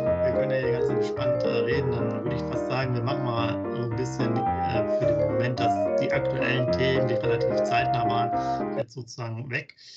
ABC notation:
X:1
M:4/4
L:1/8
Q:"Swing" 1/4=218
K:Fm
V:1 name="Vibraphone"
^d2 c2 B A2 z | =d c B2 A2 z2 | z8 | z6 z g- |
g2 e2 =d c2 z | f e d2 c2 z e- | e2 c2 B c e f- | f6 z d |]
V:2 name="Grand piano"
F,,2 [A,EFG] z C,,2 [A,EFG] z | B,,,2 [A,B,C=D] z [F,,,F,,]2 [A,B,CD] z | [E,,G,]2 [G,=DEF] z B,,,2 [G,DEF] z | [G,,G,]2 [G,B,F] z C,,2 [A,B,C=E] z |
F,,2 [A,EFG] z =D,,2 [^A,C=D^F] z | [G,,G,]2 [G,B,F] z C,,2 [B,CD=E] z | [F,,F,]2 [A,EFG] z C,,2 [A,EFG] z | C,,2 [A,EFG] z [C,,C,]2 [A,EFG] z |]